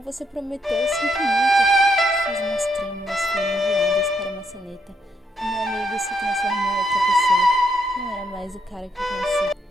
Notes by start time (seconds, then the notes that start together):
0.65 D5
0.92 E5
1.17 G5
1.98 E5
2.18 E5
2.26 D5
3.08 E5
3.37 D5
5.38 A5
5.66 G5
6.09 G5
6.50 B5
8.97 B4
9.23 D5
9.49 D5